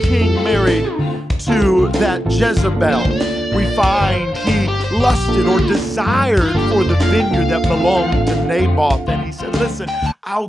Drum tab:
HH |x---x---x---x---|x---x---x---x---|x---x---x---x---|x---x---x---x---|
SD |----o-------o--o|----o-------o-o-|----o-------o---|----o-------o-oo|
BD |o-------o-o-----|o--o----o-------|o--o----o-------|o--o----o-------|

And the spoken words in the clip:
king, married to that Jezebel. We find he lusted or desired for the vineyard that belonged to Naboth. And he said, Listen, I'll